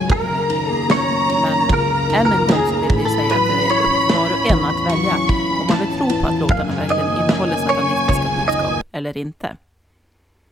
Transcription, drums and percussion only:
0.10 kick, ride
0.50 ride
0.90 snare, ride
1.29 ride
1.69 kick, ride
2.10 ride
2.48 snare, ride
2.90 kick, ride
3.30 ride
3.69 ride
4.09 snare, ride
4.49 kick, ride
4.89 ride
5.29 kick, ride
5.68 snare, ride
6.10 ride
6.49 kick, ride
6.70 snare
6.89 ride
7.29 snare, ride
7.69 ride
8.09 kick, ride
8.49 ride

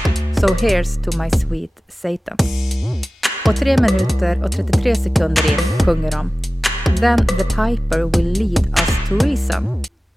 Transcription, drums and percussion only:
0.05 kick
0.16 closed hi-hat
0.37 kick
0.48 cross-stick, closed hi-hat
0.58 closed hi-hat
0.69 closed hi-hat
1.12 closed hi-hat
1.33 kick, closed hi-hat
2.39 kick, closed hi-hat, crash
2.71 closed hi-hat
3.03 closed hi-hat
3.24 clap, closed hi-hat
3.46 kick
3.56 closed hi-hat
3.78 kick
3.88 cross-stick, closed hi-hat
3.99 closed hi-hat
4.09 closed hi-hat
4.52 closed hi-hat
4.73 kick, closed hi-hat
4.95 closed hi-hat
5.16 kick, closed hi-hat
5.37 clap
5.48 kick, closed hi-hat
5.58 cross-stick, open hi-hat
5.80 kick, closed hi-hat
6.12 closed hi-hat
6.44 closed hi-hat
6.65 clap, closed hi-hat
6.86 kick
6.97 closed hi-hat
7.18 kick
7.29 cross-stick, closed hi-hat
7.39 closed hi-hat
7.50 closed hi-hat
7.93 closed hi-hat
8.14 kick, closed hi-hat
8.35 closed hi-hat
8.56 kick, closed hi-hat
8.78 clap
8.88 kick, closed hi-hat
9.20 kick, closed hi-hat
9.52 closed hi-hat
9.84 closed hi-hat

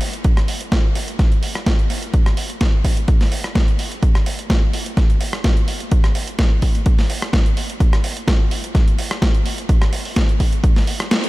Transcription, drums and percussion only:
0.01 open hi-hat
0.13 closed hi-hat
0.24 kick, closed hi-hat
0.37 cross-stick, closed hi-hat
0.48 open hi-hat
0.61 closed hi-hat
0.72 kick, snare, closed hi-hat
0.95 open hi-hat
1.08 closed hi-hat
1.19 kick, snare, closed hi-hat
1.32 closed hi-hat
1.43 open hi-hat
1.55 cross-stick, closed hi-hat
1.66 kick, snare, closed hi-hat
1.79 closed hi-hat
1.90 open hi-hat
2.03 closed hi-hat
2.14 kick, closed hi-hat
2.26 cross-stick, closed hi-hat
2.37 open hi-hat
2.50 closed hi-hat
2.61 kick, snare, closed hi-hat
2.85 kick, open hi-hat
2.97 closed hi-hat
3.08 kick, closed hi-hat
3.21 snare, open hi-hat
3.32 open hi-hat
3.44 cross-stick, closed hi-hat
3.55 kick, snare, closed hi-hat
3.68 closed hi-hat
3.79 open hi-hat
3.92 closed hi-hat
4.03 kick, closed hi-hat
4.15 cross-stick, closed hi-hat
4.26 open hi-hat
4.39 closed hi-hat
4.50 kick, snare, closed hi-hat
4.73 open hi-hat
4.86 closed hi-hat
4.97 kick, snare, closed hi-hat
5.10 closed hi-hat
5.21 open hi-hat
5.33 cross-stick, closed hi-hat
5.44 kick, snare, closed hi-hat
5.57 closed hi-hat
5.68 open hi-hat
5.80 closed hi-hat
5.91 kick, closed hi-hat
6.04 cross-stick, closed hi-hat
6.15 open hi-hat
6.28 closed hi-hat
6.39 kick, snare, closed hi-hat
6.62 kick, open hi-hat
6.75 closed hi-hat
6.86 kick, closed hi-hat
6.99 snare, open hi-hat
7.10 open hi-hat
7.22 cross-stick, closed hi-hat
7.33 kick, snare, closed hi-hat
7.46 closed hi-hat
7.57 open hi-hat
7.70 closed hi-hat
7.80 kick, closed hi-hat
7.93 cross-stick, closed hi-hat
8.04 open hi-hat
8.17 closed hi-hat
8.28 kick, snare, closed hi-hat
8.51 open hi-hat
8.64 closed hi-hat
8.75 kick, snare, closed hi-hat
8.88 closed hi-hat
8.99 open hi-hat
9.11 cross-stick, closed hi-hat
9.22 kick, snare, closed hi-hat
9.34 closed hi-hat
9.46 open hi-hat
9.58 closed hi-hat
9.69 kick, closed hi-hat
9.82 cross-stick, closed hi-hat
9.93 open hi-hat
10.05 open hi-hat
10.16 kick, snare, closed hi-hat
10.29 closed hi-hat
10.40 kick, open hi-hat
10.53 closed hi-hat
10.64 kick, closed hi-hat
10.76 snare, open hi-hat
10.87 open hi-hat
11.00 cross-stick, closed hi-hat
11.11 snare, closed hi-hat
11.24 closed hi-hat

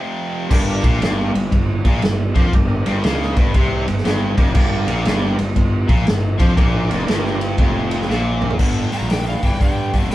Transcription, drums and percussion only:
0.51 kick, crash
0.84 kick, ride
1.02 snare, ride
1.35 ride
1.52 kick, ride
1.85 kick, ride
2.02 snare, ride
2.35 kick, ride
2.53 kick, ride
2.86 ride
3.04 snare, ride
3.22 snare
3.36 kick, ride
3.54 kick, ride
3.88 ride
3.97 snare
4.05 snare, ride
4.38 kick, ride
4.55 kick, crash
4.88 ride
5.05 snare, ride
5.39 ride
5.56 kick, ride
5.89 kick, ride
6.07 snare, ride
6.40 kick, ride
6.57 kick, ride
6.91 ride
7.08 snare, ride
7.26 snare
7.41 ride
7.58 kick, ride
7.91 ride
8.02 snare
8.10 snare
8.42 mid tom
8.50 floor tom
8.59 kick, crash
8.92 open hi-hat
9.10 snare, open hi-hat
9.27 snare
9.43 kick, open hi-hat
9.61 kick, open hi-hat
9.93 kick, open hi-hat
10.11 open hi-hat

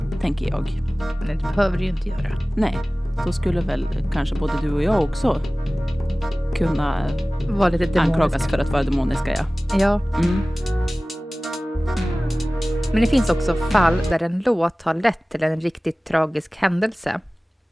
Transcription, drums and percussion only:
0.01 low conga
0.12 closed hi-hat, high bongo, high conga
0.23 closed hi-hat
0.44 closed hi-hat, high bongo, low conga
0.57 high conga
0.66 closed hi-hat, high bongo
0.88 closed hi-hat, high conga
1.00 closed hi-hat, high bongo
1.10 closed hi-hat
1.21 high bongo, high conga
1.43 low conga
1.53 closed hi-hat, high bongo
1.75 high bongo, low conga
1.87 closed hi-hat
1.97 closed hi-hat
2.09 high bongo
2.18 closed hi-hat, high conga, low conga
2.30 high bongo
2.40 closed hi-hat
2.52 high bongo
2.62 closed hi-hat, high conga
2.74 closed hi-hat, high bongo
2.84 closed hi-hat
3.05 high bongo
3.18 low conga
3.27 closed hi-hat, high bongo
3.49 low conga
3.61 closed hi-hat, high bongo, high conga
3.71 closed hi-hat
3.82 high bongo
3.92 closed hi-hat, low conga
4.04 high conga
4.14 closed hi-hat, high bongo
4.35 closed hi-hat, high bongo, high conga
4.48 closed hi-hat
4.58 closed hi-hat
4.69 high bongo, high conga
4.91 high bongo, low conga
5.01 closed hi-hat
5.23 high bongo, low conga
5.35 closed hi-hat
5.44 closed hi-hat, high bongo
5.66 closed hi-hat, high conga, low conga
5.78 high bongo
5.88 closed hi-hat
6.00 high bongo
6.10 closed hi-hat, high conga
6.22 closed hi-hat
6.31 closed hi-hat, high bongo
6.53 high bongo
6.64 low conga
6.75 closed hi-hat
6.86 high bongo
6.97 low conga
7.08 closed hi-hat, high bongo, high conga
7.18 closed hi-hat
7.40 closed hi-hat, high bongo, low conga
7.52 high conga
7.61 closed hi-hat, high bongo
7.84 closed hi-hat, high conga
7.95 closed hi-hat, high bongo
8.05 closed hi-hat
8.17 high bongo, high conga
8.39 low conga
8.49 closed hi-hat, high bongo
8.70 high bongo, low conga
8.83 closed hi-hat
8.92 closed hi-hat
9.04 high bongo
9.13 closed hi-hat, high conga, low conga
9.25 high bongo
9.36 closed hi-hat
9.58 closed hi-hat
9.70 closed hi-hat
9.79 closed hi-hat
10.23 snare, closed hi-hat
10.56 closed hi-hat
10.66 closed hi-hat
10.88 open hi-hat
11.10 closed hi-hat
11.32 closed hi-hat
11.43 closed hi-hat
11.53 closed hi-hat
11.97 snare, closed hi-hat
12.30 closed hi-hat
12.40 closed hi-hat
12.62 open hi-hat
12.83 closed hi-hat
13.05 closed hi-hat
13.17 closed hi-hat
13.27 closed hi-hat
13.71 snare, closed hi-hat
14.04 closed hi-hat

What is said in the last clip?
tänker jag. Nej, det behöver du ju inte göra. Nej, då skulle väl kanske både du och jag också kunna Var lite demoniska. anklagas för att vara demoniska. Ja. Ja, Mm. men det finns också fall där en låt har lett till en riktigt tragisk händelse.